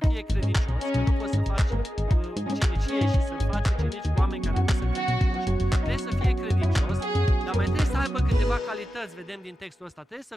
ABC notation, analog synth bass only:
X:1
M:4/4
L:1/16
Q:1/4=116
K:G#m
V:1 name="Analog synth bass" clef=bass
z2 G,,, G,, z B,,, z B,,, z2 G,,, G,,, z G,,, z G,,, | z2 G,, G,, z G,,, z G,, z2 G,,, G,,, z D,, z D,, | z2 F,,, F,, z B,,, z B,,, z2 F,,, F,,, z F,,, z F,,, | z2 F,, F,, z F,,, z F,, z2 F,,, F,,, z C,, z C,, |
G,,,2 z12 z2 |]